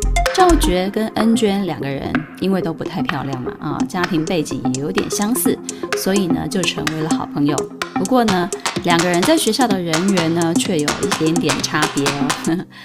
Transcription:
0.02 F1, closed hi-hat
0.16 F5, closed hi-hat
0.26 C5, finger snap
0.40 F4, closed hi-hat
0.49 F1 F4, closed hi-hat
0.63 D#4, closed hi-hat
0.87 F4
0.96 F1 G#4, closed hi-hat
1.20 F4, finger snap
1.34 C4
1.44 F1, closed hi-hat
1.67 F4
1.81 G#4
1.91 F1, closed hi-hat
2.05 F4
2.15 C4, finger snap
2.38 F1, closed hi-hat
2.52 F4
2.62 G#4
2.85 F1 F4, closed hi-hat
3.00 C4
3.09 finger snap
3.33 F1 F4, closed hi-hat
3.47 G#4
3.70 F4
3.80 F1 C4, closed hi-hat
4.04 finger snap
4.18 F4
4.27 F1 G#4, closed hi-hat
4.51 F4
4.65 C4
4.74 F1, closed hi-hat
4.98 F4, finger snap
5.12 G#4
5.22 F1, closed hi-hat
5.36 F4
5.45 C4
5.69 F1, closed hi-hat
5.83 F4
5.92 G#4, finger snap
6.16 F1 F4, closed hi-hat
6.30 C4
6.63 F1 F4, closed hi-hat
6.78 G#4
6.87 finger snap
7.01 F4
7.11 F1 C4, closed hi-hat
7.49 F4
7.58 F1 G#4, closed hi-hat
7.82 F4, finger snap
7.96 C4
8.05 F1, closed hi-hat
8.29 kick, clap
8.43 F4
8.52 G#4, closed hi-hat
8.66 clap, closed hi-hat
8.76 F4, kick
8.90 C4, closed hi-hat
9.00 clap, closed hi-hat
9.14 closed hi-hat
9.23 F4, kick, clap
9.37 G#4, closed hi-hat
9.47 closed hi-hat
9.61 F4, closed hi-hat
9.71 C4, kick
9.94 clap, closed hi-hat
10.08 F4, closed hi-hat
10.18 G#4, kick, clap
10.42 F4, closed hi-hat
10.56 C4, closed hi-hat
10.65 kick
10.79 closed hi-hat
10.89 F4, clap, closed hi-hat
11.03 G#4, closed hi-hat
11.12 kick, clap
11.26 F4, closed hi-hat
11.36 C4, closed hi-hat
11.50 clap, closed hi-hat
11.60 kick
11.74 F4
11.83 G#4, clap, closed hi-hat
11.97 closed hi-hat
12.07 F4, kick, clap
12.21 C4
12.31 clap, closed hi-hat
12.45 closed hi-hat

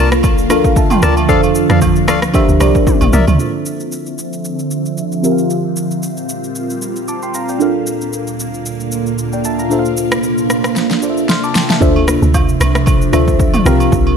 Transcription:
Already playing: C2 D3 F3 A#3 D4 F4 A4 A#4 F5
0.12 cross-stick, shaker
0.23 kick, high agogo, shaker
0.38 shaker
0.50 D2 D4 F4 A4 A#4 F5, cross-stick, high agogo, shaker
0.64 kick, shaker
0.76 E5 A5, kick, shaker
0.90 G5 C6, mid tom, high agogo, shaker
1.02 D2 A#4 D5 A5 D6, cross-stick, shaker
1.17 E5 A5, high agogo, shaker
1.28 F2 C4 D4 F4 A4 C5 D5 F5, kick, shaker
1.43 high agogo, shaker
1.55 shaker
1.69 F2 A4 D5 F5, cross-stick, shaker
1.81 kick, high agogo, low woodblock, shaker
1.96 shaker
2.08 D2 A4 D5 F5, cross-stick, high agogo, shaker
2.22 cross-stick, shaker
2.34 D4 G4 A#4 C5 E5, kick, high agogo, shaker
2.49 D2, shaker
2.60 C2 D4 G4 A#4 C5 D5, cross-stick, high agogo, shaker
2.75 kick, shaker
2.87 kick, high tom, shaker
3.01 A#1, mid tom, high agogo, shaker
3.13 C2 A#4 D5 E5, mid tom, shaker
3.27 D2, floor tom, high agogo, shaker
3.38 D3 F3 C4 D4 F4 A4 C5 E5, shaker
3.66 shaker
3.80 shaker
3.92 shaker
4.06 shaker
4.18 shaker
4.33 shaker
4.45 shaker
4.59 shaker
4.71 shaker
4.86 shaker
4.98 shaker
5.12 shaker
5.23 A#2 G3 C4 F4 G4 A#4 E5, shaker
5.32 F5
5.38 shaker
5.50 shaker
5.76 shaker
5.91 shaker
6.03 shaker
6.17 shaker
6.29 shaker
6.44 shaker
6.55 shaker
6.70 shaker
6.82 shaker
6.96 shaker
7.08 A5 D6, shaker
7.22 G5 C6, shaker
7.34 F5 A#5, shaker
7.48 D5 G5, shaker
7.59 D2 A#3 D4 F4 A4 A#4 F5, shaker
7.87 shaker
8.01 shaker
8.13 shaker
8.27 shaker
8.39 shaker
8.54 shaker
8.66 shaker
8.80 shaker
8.92 shaker
9.06 shaker
9.18 shaker
9.33 D5 G5, shaker
9.44 E5 A5, shaker
9.59 F5 A#5, shaker
9.70 C3 D4 F4 A4 C5 E5, shaker
9.79 F5
9.85 shaker
9.97 shaker
10.12 cross-stick, shaker
10.23 shaker
10.38 shaker
10.50 cross-stick, shaker
10.64 cross-stick, shaker
10.76 snare, shaker
10.91 snare, shaker
11.02 D4 F4 A4 C5 D5, shaker
11.10 E5
11.17 shaker
11.29 C6 F6, snare, shaker
11.43 A5 D6, shaker
11.55 G5 C6, snare, shaker
11.70 E5 A5, snare, shaker
11.81 D2 C3 F3 D4 F4 A4 C5 E5, kick, shaker
11.96 high agogo
12.08 cross-stick, shaker
12.22 D2, shaker
12.34 kick, high agogo, low woodblock, shaker
12.49 shaker
12.60 C2, cross-stick, high agogo, shaker
12.75 cross-stick, shaker
12.86 kick, high agogo, shaker
13.02 shaker
13.13 D2 D4 F4 A4 C5 E5, cross-stick, high agogo, shaker
13.28 kick, shaker
13.40 kick, shaker
13.54 mid tom, high agogo, shaker
13.65 C2 C3 G3 A#3 C4 F4 G4 A#4 F5, cross-stick, shaker
13.80 high agogo, shaker
13.92 C2, kick, shaker
14.07 high agogo

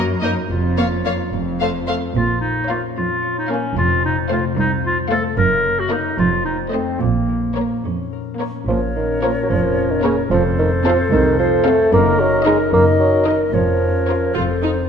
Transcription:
Already playing: F#2 F#3 A#3 D#4 A#4
0.21 A#3 D#4 A#4 D#5
0.48 F1 F2 F4
0.77 A#3 C#4 C#5 F5
1.04 A#3 F4 A#4 C#5 F5
1.32 F1 F2
1.60 A3 C4 C5 F5
1.87 A3 F4 A4 C5 F5
2.14 A#1 A#2 F4
2.41 F3 D#4
2.68 A#3 C#4 F4 C#5 F5
2.96 F2 F4
3.22 C#5
3.38 D#4
3.49 A#3 C#4 A#4 C#5 F5
3.76 F1 F2 F4
4.04 C3 D#4
4.29 A3 C4 F4 C5 F5
4.57 C2 D#4 F4
4.84 F4 C5
5.09 A3 A4 C5 F5
5.36 F#1 F#2 A#4
5.64 A#3
5.79 F#4
5.91 A#3 D#4 A#4 D#5
6.17 F1 F2 F4
6.45 C4 D#4
6.72 A3 C4 D#4 A4 C5 D#5
7.00 A#1 A#2 A#3
7.29 F3
7.56 A#3 A#4 C#5
7.84 F2 C#4
8.13 A#4
8.40 A#3 C#4 A#4 C#5
8.67 A#1 A#2 F3 C#4 A#4 C#5
8.96 D#3 A#3
9.22 F3 A#3 A#4 C#5
9.43 F#3
9.49 F1 F2 F3 C#4
9.78 C#5
9.91 D#3
10.04 C#3 A#3 A#4 C#5
10.30 F1 F2 F3 C4 A4 C5
10.59 D#3 A3
10.85 F3 C4 A4 C5 F5
11.12 C2 D#3 A4
11.39 F3 C5
11.65 A3 C4 A4 F5
11.92 F#1 F#2 A#3 D#4 A#4 D#5
12.18 F#3 A#3
12.45 G#3 D#4 A#4 D#5
12.72 F#1 F#2 A#3 D#4 A#4 D#5
12.99 F#3 D#5
13.26 D#3 D#4 A#4 D#5
13.52 F1 F2 F3 C#4 A#4 C#5
13.81 C#4
14.07 F4 A#4 C#5
14.34 F1 F2 C4 F4 A4 C5
14.62 C4 D#4

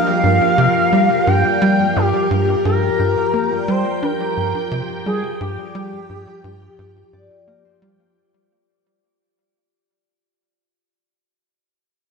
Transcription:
Already playing: F3 G3 F4 A#4 F5 G5
0.06 G4
0.23 G2
0.41 G4
0.58 C3 G4
0.93 G3 G4
1.10 G4
1.27 G2 G5
1.44 G3
1.61 G3 G5
1.96 G2 G4
2.13 G4
2.31 G2
2.48 G4
2.65 G2 G4 A#4 G5
2.99 G2 G4
3.17 G4
3.34 A#3
3.51 G3
3.68 G3 C5 G5
4.03 D4 G4 A#4
4.20 G4
4.37 G2
4.55 G4
4.71 C3 G4
5.06 G3 G4 G#4
5.24 G4
5.41 G2 G4
5.58 G3
5.75 G3 G5
6.09 G2 G4
6.27 G4
6.44 G2
6.62 G4
6.79 G2 G4
7.13 G2 D5
7.30 G4
7.48 A#3 A#4
7.65 C5
7.82 G3 F4

